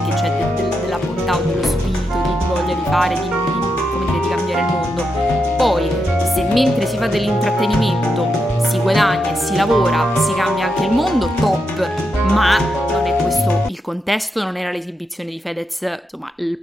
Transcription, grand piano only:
0.00 0.21 F3 medium
0.00 0.21 F4 medium
0.26 0.51 G#3 medium
0.26 0.52 G#4 medium
0.57 0.69 G3 medium
0.57 0.69 G4 medium
0.72 0.97 G3 medium
0.72 0.98 G4 medium
1.02 1.15 A#3 medium
1.02 1.15 A#4 medium
1.18 1.43 F#4 medium
1.18 1.43 F#5 medium
1.48 1.74 C#4 medium
1.48 1.74 C#5 medium
1.79 2.04 A3 medium
1.79 2.05 A4 medium
2.11 2.35 C4 medium
2.11 2.35 C5 medium
2.41 2.65 F#3 medium
2.41 2.66 F#4 medium
2.72 2.96 A3 medium
2.72 2.97 A4 medium
3.01 3.14 G3 medium
3.01 3.14 G4 medium
3.17 3.42 G3 medium
3.17 3.42 G4 medium
3.47 3.60 A#3 medium
3.47 3.60 A#4 medium
3.62 3.87 G4 medium
3.62 3.87 G5 medium
3.93 4.18 C4 medium
3.93 4.18 C5 medium
4.23 4.48 G#3 medium
4.23 4.48 G#4 medium
4.54 4.79 C4 medium
4.54 4.79 C5 medium
4.83 5.09 F3 medium
4.83 5.09 F4 medium
5.14 5.39 G#3 medium
5.14 5.40 G#4 medium
5.45 5.58 D#3 medium
5.45 5.58 D#4 medium
5.60 5.85 D#3 medium
5.60 5.85 D#4 medium
5.90 6.03 F#3 medium
5.90 6.03 F#4 medium
6.06 6.31 F4 medium
6.06 6.31 F5 medium
6.36 6.61 C#4 medium
6.36 6.61 C#5 medium
6.67 6.79 G#3 medium
6.67 6.79 G#4 medium
6.97 7.22 F4 medium
6.97 7.22 F5 medium
6.97 7.22 F6 medium
7.28 7.53 G#3 medium
7.28 7.53 G#4 medium
7.28 7.53 G#5 medium
7.58 7.83 F4 medium
7.58 7.83 F5 medium
7.58 7.83 F6 medium
7.88 8.01 A#3 medium
7.88 8.01 A#4 medium
7.88 8.01 A#5 medium
8.03 8.28 F3 medium
8.03 8.28 F4 medium
8.03 8.29 F5 medium
8.34 8.59 G#3 medium
8.34 8.59 G#4 medium
8.34 8.59 G#5 medium
8.64 8.76 A#3 medium
8.64 8.76 A#4 medium
8.64 8.77 A#5 medium
8.79 9.04 G#3 medium
8.79 9.05 G#4 medium
8.79 9.05 G#5 medium
9.09 9.34 D4 medium
9.09 9.35 D5 medium
9.09 9.35 D6 medium
9.40 9.65 G4 medium
9.40 9.65 G5 medium
9.40 9.65 G6 medium
9.70 9.95 A#3 medium
9.70 9.95 A#4 medium
9.70 9.96 A#5 medium
10.00 10.26 G4 medium
10.00 10.26 G5 medium
10.00 10.26 G6 medium
10.31 10.43 C#4 medium
10.31 10.44 C#5 medium
10.31 10.44 C#6 medium
10.46 10.71 G3 medium
10.46 10.71 G4 medium
10.46 10.72 G5 medium
10.77 11.02 A#3 medium
10.77 11.02 A#4 medium
10.77 11.02 A#5 medium
11.07 11.19 C4 medium
11.07 11.20 C5 medium
11.07 11.20 C6 medium
11.22 11.47 A#3 medium
11.22 11.47 A#4 medium
11.22 11.48 A#5 medium
11.52 11.77 D#4 medium
11.52 11.78 D#5 medium
11.52 11.78 D#6 medium
11.83 12.08 G#4 medium
11.83 12.08 G#5 medium
11.83 12.08 G#6 medium
12.13 12.38 C4 medium
12.13 12.38 C5 medium
12.13 12.39 C6 medium
12.44 12.69 G#4 medium
12.44 12.69 G#5 medium
12.44 12.69 G#6 medium
12.74 12.87 C#4 medium
12.74 12.87 C#5 medium
12.74 12.87 C#6 medium
12.89 13.14 G#3 medium
12.89 13.14 G#4 medium
12.89 13.14 G#5 medium
13.19 13.44 B3 medium
13.19 13.44 B4 medium
13.19 13.44 B5 medium
13.49 13.62 C#4 medium
13.49 13.62 C#5 medium
13.49 13.62 C#6 medium
13.65 13.69 B3 medium
13.65 13.69 B4 medium
13.65 13.69 B5 medium

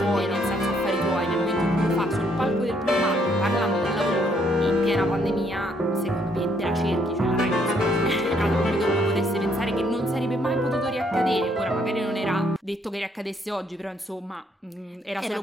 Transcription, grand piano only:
0.00 0.11 G2 medium
0.15 0.33 G3 soft
0.15 0.33 A#3 soft
0.15 0.33 F4 soft
0.43 0.67 C2 medium
0.72 0.90 A#3 soft
0.72 0.90 C4 soft
0.72 0.90 E4 soft
1.00 1.24 F2 medium
1.28 1.46 F3 soft
1.28 1.46 A3 soft
1.28 1.46 E4 medium
1.56 1.80 C2 medium
1.56 1.80 E3 medium
1.84 2.02 F3 soft
1.84 2.02 A3 soft
1.84 2.02 E4 soft
2.12 2.36 A1 medium
2.40 2.58 G3 medium
2.40 2.58 A3 soft
2.40 2.59 C4 medium
2.69 2.93 D2 medium
2.97 3.15 F#3 soft
2.97 3.15 C4 soft
2.97 3.15 D4 soft
3.26 3.49 G2 medium
3.53 3.71 G3 soft
3.53 3.71 A#3 soft
3.53 3.71 F4 medium
3.82 4.06 D2 medium
3.82 4.06 D3 medium
4.10 4.28 G3 soft
4.10 4.28 A#3 soft
4.10 4.28 F4 soft
4.37 4.62 E2 medium
4.66 4.84 G3 medium
4.66 4.84 D4 soft
4.66 4.84 E4 medium
4.94 5.18 A1 medium
4.94 5.18 C#3 medium
5.23 5.40 G3 soft
5.23 5.40 A3 soft
5.23 5.41 A#3 soft
5.23 5.41 C#4 soft
5.52 5.75 D2 medium
5.79 5.97 F3 soft
5.79 5.97 G3 soft
5.79 5.97 C4 soft
5.79 5.97 D4 soft
5.79 5.97 E4 medium
6.08 6.31 A1 medium
6.36 6.53 F3 soft
6.36 6.53 G3 soft
6.36 6.53 C4 soft
6.36 6.53 D4 soft
6.36 6.53 E4 soft
6.64 6.87 E2 medium
6.64 6.88 G#3 medium
6.92 7.09 F3 soft
6.92 7.09 G#3 soft
6.92 7.09 D4 soft
6.92 7.09 E4 medium
7.19 7.43 B1 medium
7.19 7.43 B2 medium
7.47 7.65 F3 soft
7.47 7.65 G#3 soft
7.47 7.65 D4 soft
7.47 7.65 E4 medium
7.75 7.99 A1 medium
8.02 8.20 A3 medium
8.02 8.21 C4 medium
8.02 8.21 G4 medium
8.31 8.55 E1 medium
8.31 8.55 E2 medium
8.59 8.77 A3 soft
8.59 8.77 C4 soft
8.59 8.77 G4 soft
8.87 9.12 G2 medium
8.87 9.11 G3 medium
9.15 9.33 G3 soft
9.15 9.33 A#3 soft
9.15 9.34 F4 medium
9.44 9.68 C2 medium
9.72 9.89 A3 soft
9.72 9.90 A#3 soft
9.72 9.89 C4 soft
9.72 9.90 D4 soft
9.72 9.90 E4 soft
9.99 10.54 C3 soft
9.99 10.55 B3 soft
9.99 10.55 E4 medium
10.45 10.56 C5 medium
10.55 10.70 C3 soft
10.55 10.71 B3 soft
10.55 10.71 E4 soft
10.55 10.73 B4 medium
10.72 10.84 D5 medium
10.85 11.01 G5 medium
11.00 11.12 F5 medium
11.11 11.32 F#3 soft
11.11 11.32 A3 soft
11.11 11.32 E4 medium
11.11 11.29 F#5 medium
11.29 11.40 A4 medium
11.42 11.57 C5 medium
11.56 11.68 E5 medium
11.67 12.21 B2 soft
11.67 12.21 A3 soft
11.67 12.22 D#4 medium
11.67 12.22 D#5 medium
12.23 12.56 E3 medium
12.23 12.56 G3 soft
12.23 12.56 D4 medium

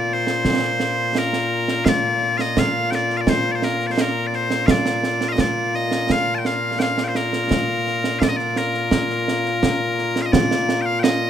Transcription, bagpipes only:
0.00 11.29 A#2 medium
0.00 11.29 A#3 medium
0.00 11.29 F4 medium
0.00 0.13 D5 medium
0.13 1.18 C5 medium
1.18 1.85 A#4 medium
1.85 2.38 D5 medium
1.85 1.89 F5 medium
2.38 2.59 D#5 medium
2.38 2.41 F5 medium
2.59 2.91 F5 medium
2.91 2.95 G5 medium
2.95 3.17 D5 medium
3.17 3.29 D5 medium
3.17 3.21 F5 medium
3.29 3.51 C5 loud
3.51 3.64 C5 medium
3.51 3.55 D5 medium
3.64 3.87 A#4 medium
3.87 3.91 D5 medium
3.91 4.01 C5 medium
4.01 4.27 A#4 medium
4.27 4.35 D5 medium
4.35 4.67 C5 medium
4.67 4.71 F5 medium
4.71 5.29 D5 medium
5.29 5.41 D#5 medium
5.29 5.32 F5 medium
5.41 5.76 D5 medium
5.76 6.11 D#5 medium
6.11 6.35 F5 loud
6.35 6.46 G5 medium
6.35 6.38 A5 medium
6.46 6.79 F5 medium
6.79 7.04 F5 medium
6.79 6.82 G5 medium
7.04 7.08 G5 medium
7.08 7.16 C5 medium
7.16 8.19 A#4 medium
8.19 8.29 D5 medium
8.19 8.23 F5 medium
8.29 8.37 D#5 medium
8.37 8.57 D5 medium
8.57 10.22 A#4 medium
10.22 10.26 F5 medium
10.26 10.32 D#5 medium
10.32 10.82 D5 loud
10.82 10.86 G5 medium
10.86 11.00 F5 loud
11.00 11.29 D#5 medium
11.00 11.03 G5 medium

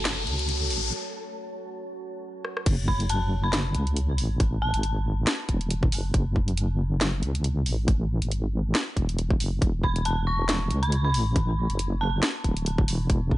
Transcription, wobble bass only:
0.00 0.29 F#1 loud
0.27 0.72 C#2 medium
0.70 0.92 A1 medium
2.66 3.76 F#1 loud
3.75 4.20 C#2 medium
4.18 4.73 A1 medium
4.74 5.26 G#1 medium
5.49 5.91 E1 medium
5.92 6.13 F#1 medium
6.14 7.24 F#1 loud
7.23 7.68 C#2 medium
7.66 8.20 A1 medium
8.22 8.74 G#1 medium
8.96 9.39 E1 medium
9.40 9.60 F#1 medium
9.62 10.72 E1 loud
10.70 11.15 C#2 medium
11.14 11.68 A1 medium
11.69 12.21 F#1 medium
12.44 12.87 D1 medium
12.88 13.08 E1 medium
13.09 13.38 E1 loud

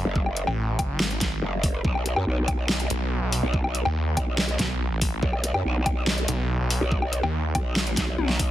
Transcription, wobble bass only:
0.05 0.46 F#1 loud
1.42 1.83 F#1 loud
1.85 2.15 B1 medium
2.16 2.25 F#2 medium
2.27 2.88 B1 loud
3.43 3.84 B1 loud
4.17 4.57 B1 loud
5.23 5.53 B1 medium
5.54 5.63 F#2 loud
5.65 6.27 B1 loud
6.81 7.22 B1 loud
7.55 7.95 B1 loud
7.97 8.17 B1 loud
8.18 8.50 B1 loud

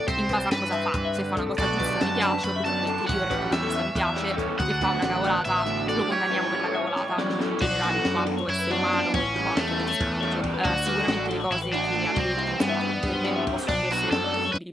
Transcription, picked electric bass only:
0.08 0.44 C2 medium
0.50 0.87 G2 medium
0.94 1.48 G2 loud
1.58 1.94 B1 loud
2.02 2.38 F#2 medium
2.44 2.98 F#2 loud
3.10 3.45 A1 medium
3.51 3.87 E2 loud
3.96 4.49 E2 loud
4.59 4.95 D2 loud
5.02 5.38 A1 medium
5.46 6.00 A1 loud
7.62 7.98 B1 loud
8.06 8.41 F#2 loud
8.48 9.02 F#2 loud
9.14 9.50 A1 loud
9.56 9.93 E2 medium
10.00 10.54 E2 loud
10.65 11.01 D2 loud
11.08 11.44 A1 loud
11.51 12.05 A1 loud
12.17 12.53 C2 loud
12.61 12.97 G2 loud
13.04 13.58 G2 loud
13.68 14.04 B1 medium
14.11 14.47 F#2 medium
14.54 14.59 F#2 loud

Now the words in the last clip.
in base a cosa fa. Se fa una cosa giusta mi piace, o comunque che io reputo giusta mi piace, se fa una cavolata lo condanniamo per la cavolata, non in generale in quanto essere umano o in quanto personaggio. Uh, sicuramente le cose che ha detto, insomma, per me non possono che essere condivisibili,